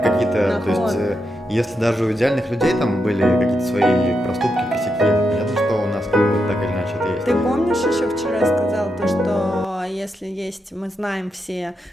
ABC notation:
X:1
M:4/4
L:1/16
Q:1/4=101
K:B
V:1 name="Upright piano"
[FAd]4 [FAc]8 z2 c2 | [DFB]4 [FBd]4 [Bdf]4 g f e2 | [GBd]4 c4 [DGB]6 A2 | [CEG]3 A [EGB]3 c [FBd]4 c B c A |]
V:2 name="Upright piano" clef=bass
[F,,F,A,C]4 [F,,F,A,C]12 | [B,,F,B,]4 [B,,F,B,D]4 [B,,F,B,D]8 | [G,,G,B,D]8 [G,,G,B,]8 | [E,,G,B,]8 [F,,F,B,D]4 [F,,F,A,E]4 |]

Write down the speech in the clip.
какие-то, то есть, э, если даже у идеальных людей там были какие-то свои проступки, косяки, ну, понятно, что у нас как бы так или иначе это есть. Ты помнишь еще вчера сказал то, что если есть, мы знаем все